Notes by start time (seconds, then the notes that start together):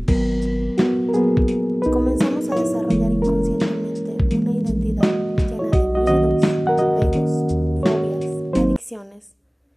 0.08 G#1 F#3 B3 A#4, kick, closed hi-hat, crash
0.42 shaker
0.78 B3 F#4, snare, closed hi-hat
1.09 A#4
1.14 F#3 A#3 B3 G#4, shaker
1.37 B1, kick
1.48 closed hi-hat
1.82 D#4 B4, shaker
1.86 B1
2.20 snare, closed hi-hat
2.52 C#5
2.56 E4, closed hi-hat, shaker
2.89 F#1 E3 G#3 A#3, closed hi-hat
3.22 A#4, shaker
3.27 C#4
3.60 snare, closed hi-hat
3.95 shaker
4.20 A#1, kick
4.31 E3 G#3 A#3, closed hi-hat
4.66 A#1, shaker
5.01 F#4 D#5, snare, closed hi-hat
5.38 kick, snare, closed hi-hat, shaker
5.59 E4 C#5
5.72 B1 F#4 D#5, kick, closed hi-hat
5.95 F#4 D#5
6.06 D#3 A#3 C#4 F#4 D#5, shaker
6.42 snare, closed hi-hat
6.67 A#4 F#5
6.78 F#4 D#5, shaker
7.02 D#2, kick
7.13 D#3 A#3 C#4, closed hi-hat
7.49 D#2, shaker
7.83 F#4 C#5, snare, closed hi-hat
8.21 closed hi-hat, shaker
8.53 G#1 F#3 A#3 C4 D#4 C5, closed hi-hat